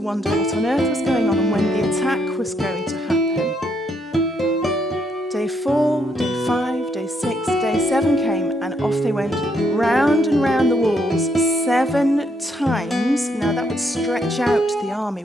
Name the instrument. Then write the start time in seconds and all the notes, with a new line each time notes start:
steel-string acoustic guitar
Already playing: D3 F#3 C4
0.26 D3 E4 A4
0.52 E4 A4
0.78 C4 E4
1.06 D3 C4 E4
1.32 A3 D4
1.53 F#3
1.58 A3 D4
1.80 D3 D4
2.59 D3 A4
2.87 D4
3.10 E4
3.36 D3 C5
3.62 A4
3.89 D4
4.13 D3 E4
4.39 C5
4.62 F#4 D5
4.90 D3 F#4
5.68 C3
6.15 B2
6.20 B4
6.47 A2 E4
7.23 A2 A4
7.47 F#4
7.73 C#4 E4
8.02 A2 C#4
8.79 C#3
9.25 D3
9.32 A4
9.43 G4
9.54 E3 G#3 D4 E4
9.83 G4
9.96 G4
10.07 E4
10.32 E3 G4
10.46 G4
10.59 E4
10.83 G4 B4
10.96 G4
11.10 E3 E4
11.35 E4
11.88 E3
12.66 E3 A3
12.91 B3
13.42 E3 E4
13.70 D4
13.95 B3 E4
14.22 E3 G4
14.46 G#4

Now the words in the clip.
wonder what on earth was going on and when the attack was going to happen. Day four, day five, day six, day seven came, and off they went round and round the walls seven times. Now, that would stretch out the army,